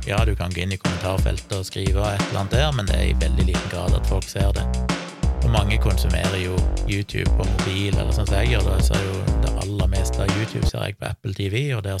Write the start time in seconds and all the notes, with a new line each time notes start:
0.02 closed hi-hat
0.18 kick, closed hi-hat
0.51 closed hi-hat
0.71 closed hi-hat
0.85 snare, clap, closed hi-hat
1.05 closed hi-hat
1.18 kick, closed hi-hat
1.38 closed hi-hat
1.52 closed hi-hat
1.71 closed hi-hat
1.86 kick, closed hi-hat
2.04 snare, closed hi-hat
2.20 snare, clap, closed hi-hat
2.39 closed hi-hat
2.54 kick, closed hi-hat
2.72 closed hi-hat
2.87 B1, closed hi-hat
3.21 closed hi-hat
3.40 kick, closed hi-hat
3.55 snare, clap, closed hi-hat
3.74 closed hi-hat
3.88 A1, kick, closed hi-hat
4.07 closed hi-hat
4.22 closed hi-hat
4.40 B1, kick, closed hi-hat
4.56 B1, closed hi-hat
4.74 closed hi-hat
4.90 snare, clap, closed hi-hat
5.08 closed hi-hat
5.23 C2, kick, closed hi-hat
5.42 closed hi-hat
5.57 B1, kick, closed hi-hat
5.91 closed hi-hat
6.10 closed hi-hat
6.24 snare, clap, closed hi-hat
6.44 closed hi-hat
6.58 F#1, kick, closed hi-hat
6.77 closed hi-hat
6.92 closed hi-hat
7.11 A1, closed hi-hat
7.26 A1, kick, closed hi-hat
7.44 snare, closed hi-hat
7.59 snare, clap, closed hi-hat
7.78 closed hi-hat
7.93 C2, kick, closed hi-hat
8.12 closed hi-hat
8.27 B1, closed hi-hat
8.46 snare, closed hi-hat
8.60 closed hi-hat
8.79 kick, closed hi-hat
8.94 snare, clap, closed hi-hat
9.14 closed hi-hat
9.28 A1, kick, closed hi-hat
9.47 closed hi-hat
9.61 closed hi-hat
9.80 B1, kick, closed hi-hat
9.95 B1, closed hi-hat
10.13 closed hi-hat
10.29 snare, clap, closed hi-hat
10.48 closed hi-hat
10.63 C2, kick, closed hi-hat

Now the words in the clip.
Ja, du kan gå inn i kommentarfeltet og skrive et eller annet der, men det er i veldig liten grad at folk ser det. Og mange konsumerer jo YouTube på mobil, eller sånn som jeg gjør. Da ser jo det aller meste av YouTube ser jeg på Apple TV, og der